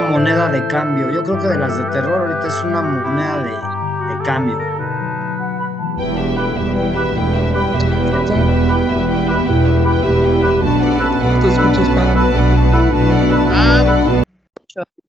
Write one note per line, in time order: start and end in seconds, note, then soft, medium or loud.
0.00 0.14 A2 medium
0.00 0.34 E3 soft
0.00 0.53 A3 soft
0.00 0.72 E4 soft
0.00 1.02 A4 medium
0.00 0.17 D5 medium
0.00 0.91 E5 soft
0.15 1.32 A2 soft
0.15 0.73 C5 medium
0.15 0.71 E5 medium
0.35 1.32 E3 soft
0.54 1.10 A3 soft
0.72 3.64 E4 soft
0.72 1.11 A4 medium
0.72 1.29 E5 soft
0.92 2.06 E5 soft
1.11 1.32 A3 soft
1.11 1.21 A4 medium
1.30 2.45 G2 medium
1.30 3.58 G4 medium
1.30 1.52 G4 medium
1.30 1.87 E5 soft
1.50 2.64 G3 soft
1.50 1.70 B4 medium
1.69 2.25 B3 soft
1.69 1.90 A4 medium
1.88 3.02 G4 soft
1.88 2.06 B4 medium
1.88 3.01 E5 medium
2.07 2.16 C5 medium
2.07 3.22 E5 soft
2.25 2.83 B3 soft
2.25 2.46 B4 medium
2.44 3.61 G2 soft
2.44 2.63 A4 medium
2.64 4.81 G3 soft
2.64 2.85 G4 medium
2.83 3.41 B3 soft
2.83 3.03 F#4 medium
3.04 3.41 E4 medium
3.04 4.19 G4 soft
3.04 3.61 E5 soft
3.23 3.64 E5 soft
3.42 3.63 B3 soft
3.62 4.81 G2 soft
3.62 4.22 G4 soft
3.62 4.02 G4 medium
3.62 4.19 A#5 soft
3.81 4.81 D3 soft
4.00 4.58 A#3 soft
4.00 4.20 F#4 medium
4.20 4.81 G4 soft
4.20 4.40 G4 medium
4.20 4.79 A4 soft
4.20 4.79 A#5 soft
4.38 4.58 A4 medium
4.38 4.82 D5 soft
4.59 4.81 A#3 soft
4.59 4.68 A#4 medium
4.78 6.00 B2 soft
4.78 5.37 D#4 medium
4.78 5.77 B4 soft
4.78 5.35 A5 soft
5.00 6.00 F#3 soft
5.19 5.78 A3 soft
5.39 6.00 F#4 soft
5.39 5.58 F#5 soft
5.59 5.93 B4 soft
5.59 5.65 B5 soft
5.78 9.71 E3 soft
5.78 6.00 A3 soft
5.78 5.98 A5 soft
5.85 9.75 B3 soft
5.90 9.80 G4 soft
5.94 9.84 B4 soft
5.98 6.50 E1 soft
5.98 6.50 E2 medium
5.98 10.59 B2 soft
5.98 10.59 G3 soft
5.98 6.35 B3 medium
5.98 6.17 E4 soft
5.98 10.58 B4 soft
5.98 6.17 B4 soft
5.98 6.17 G5 soft
6.17 6.37 G4 soft
6.17 6.38 G4 soft
6.17 6.37 E5 soft
6.36 6.57 A3 medium
6.36 6.57 E4 soft
6.36 6.45 G4 soft
6.36 6.44 B4 soft
6.36 6.57 B4 soft
6.36 6.57 G5 soft
6.36 6.46 B5 medium
6.56 7.09 E1 soft
6.56 7.09 E2 medium
6.56 6.96 G3 medium
6.56 6.76 G4 soft
6.56 6.76 E5 soft
6.76 6.94 E4 soft
6.76 6.95 B4 soft
6.76 6.95 G5 soft
6.95 7.15 B3 medium
6.95 7.16 G4 soft
6.95 7.03 G4 medium
6.95 7.16 G4 soft
6.95 7.03 B4 soft
6.95 7.15 E5 soft
6.95 7.05 B5 soft
7.15 7.67 E1 medium
7.15 7.67 E2 medium
7.15 7.54 A3 medium
7.15 7.35 E4 soft
7.15 7.36 B4 soft
7.15 7.36 G5 soft
7.35 7.55 G4 soft
7.35 7.55 E5 soft
7.54 7.74 G3 medium
7.54 7.72 E4 soft
7.54 7.61 G4 medium
7.54 7.61 B4 soft
7.54 7.73 B4 soft
7.54 7.72 G5 soft
7.54 7.63 B5 soft
7.74 8.25 E1 medium
7.74 8.25 E2 medium
7.74 8.13 B3 medium
7.74 7.93 G4 soft
7.74 7.93 E5 soft
7.92 8.13 E4 soft
7.92 8.12 B4 soft
7.92 8.12 G5 soft
8.12 8.21 C#4 medium
8.12 8.19 G4 medium
8.12 8.32 G4 soft
8.12 8.19 B4 soft
8.12 8.32 E5 soft
8.12 8.21 B5 medium
8.31 8.83 E1 medium
8.31 8.83 E2 medium
8.31 8.89 B3 medium
8.31 8.50 E4 soft
8.31 8.50 B4 soft
8.31 8.49 G5 soft
8.51 8.70 G4 soft
8.51 8.70 E5 soft
8.68 8.90 E4 soft
8.68 8.76 G4 medium
8.68 8.76 B4 medium
8.68 8.90 B4 soft
8.68 8.89 G5 soft
8.68 8.79 B5 medium
8.89 9.40 E1 medium
8.89 9.41 E2 medium
8.89 9.47 B3 medium
8.89 9.09 G4 soft
8.89 9.09 E5 soft
9.08 9.27 E4 soft
9.08 9.26 B4 soft
9.08 9.27 G5 soft
9.28 9.47 G4 soft
9.28 9.35 G4 medium
9.28 9.48 G4 soft
9.28 9.35 B4 medium
9.28 9.47 E5 soft
9.28 9.37 B5 medium
9.47 9.98 E1 medium
9.47 9.98 E2 medium
9.47 9.67 E4 medium
9.47 10.05 E4 medium
9.47 9.67 B4 soft
9.47 9.67 G5 soft
9.66 9.86 G4 soft
9.66 9.86 E5 soft
9.85 10.04 E4 medium
9.85 9.92 G4 medium
9.85 9.92 B4 medium
9.85 10.04 B4 soft
9.85 10.04 G5 soft
9.85 9.94 B5 medium
10.04 10.56 E1 medium
10.04 10.56 E2 medium
10.04 10.61 G4 medium
10.04 10.24 G4 soft
10.04 10.25 G4 medium
10.04 10.23 E5 soft
10.23 10.43 E4 soft
10.23 10.44 B4 soft
10.23 10.43 G5 soft
10.42 14.24 B2 medium
10.42 10.62 G4 soft
10.42 10.50 G4 medium
10.42 10.63 G4 soft
10.42 10.49 B4 medium
10.42 10.63 E5 soft
10.42 10.53 B5 medium
10.49 14.24 A3 soft
10.53 14.24 F#4 soft
10.58 14.24 B4 soft
10.62 11.13 B1 medium
10.62 14.24 B2 medium
10.62 11.13 B2 medium
10.62 14.24 A3 medium
10.62 11.01 D4 medium
10.62 10.81 F#4 medium
10.62 14.24 B4 medium
10.62 10.81 B4 medium
10.62 10.80 A5 medium
10.81 11.01 A4 medium
10.81 11.01 D5 medium
10.81 11.01 F#5 soft
10.99 11.19 C#4 medium
10.99 11.20 F#4 soft
10.99 11.07 A4 medium
10.99 11.07 B4 medium
10.99 11.21 B4 soft
10.99 11.19 A5 medium
10.99 11.11 B5 medium
11.20 11.71 B1 medium
11.20 11.71 B2 medium
11.20 11.57 B3 medium
11.20 11.39 A4 medium
11.20 11.40 D5 medium
11.20 11.40 F#5 medium
11.40 11.57 F#4 soft
11.40 11.58 B4 medium
11.40 11.58 A5 soft
11.57 11.77 D4 medium
11.57 11.65 A4 medium
11.57 11.78 A4 soft
11.57 11.65 B4 medium
11.57 11.78 D5 medium
11.57 11.78 F#5 medium
11.57 11.68 B5 medium
11.76 12.29 B1 medium
11.76 12.29 B2 medium
11.76 12.15 C#4 medium
11.76 11.97 F#4 medium
11.76 11.97 B4 medium
11.76 11.97 A5 medium
11.97 12.16 A4 medium
11.97 12.16 D5 medium
11.97 12.17 F#5 medium
12.15 12.35 B3 medium
12.15 12.34 F#4 medium
12.15 12.22 A4 medium
12.15 12.34 B4 medium
12.15 12.22 B4 medium
12.15 12.34 A5 medium
12.15 12.25 B5 medium
12.34 12.85 B1 medium
12.34 12.86 B2 medium
12.34 12.73 D4 medium
12.34 12.55 A4 medium
12.34 12.54 D5 medium
12.34 12.55 F#5 medium
12.54 12.74 F#4 medium
12.54 12.73 B4 medium
12.54 12.74 A5 medium
12.72 12.91 E4 medium
12.72 12.80 A4 medium
12.72 12.93 A4 medium
12.72 12.79 B4 medium
12.72 12.93 D5 medium
12.72 12.92 F#5 medium
12.72 12.82 B5 medium
12.90 13.43 B1 medium
12.90 13.43 B2 medium
12.90 13.49 D4 medium
12.90 13.10 F#4 medium
12.90 13.11 B4 medium
12.90 13.11 A5 medium
13.11 13.30 A4 medium
13.11 13.31 D5 medium
13.11 13.31 F#5 medium
13.30 13.50 F#4 medium
13.30 13.37 A4 medium
13.30 13.37 B4 medium
13.30 13.50 B4 medium
13.30 13.50 A5 medium
13.30 13.41 B5 medium
13.49 14.01 B1 medium
13.49 14.00 B2 medium
13.49 14.07 D4 loud
13.49 13.69 A4 medium
13.49 13.70 D5 medium
13.49 13.68 F#5 medium
13.69 13.87 F#4 medium
13.69 13.87 B4 medium
13.69 13.87 A5 medium
13.87 13.94 A4 medium
13.87 14.08 A4 medium
13.87 13.95 B4 medium
13.87 14.07 D5 medium
13.87 14.07 F#5 medium
13.87 13.97 B5 medium
14.06 14.24 B1 medium
14.06 14.24 B2 medium
14.06 14.24 F#4 loud
14.06 14.24 F#4 medium
14.06 14.24 B4 medium
14.06 14.24 A5 medium